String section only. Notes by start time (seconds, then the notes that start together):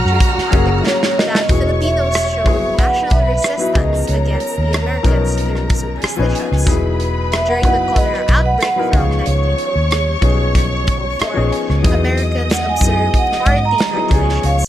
Already playing: F#4 A#5 F6
1.49 C#5 C#6
2.79 B4 B5
3.76 A#4 A#5
6.02 G#4 G#5
6.66 B4 B5
8.93 C#5 C#6
11.84 D#5 D#6
14.10 C#5 C#6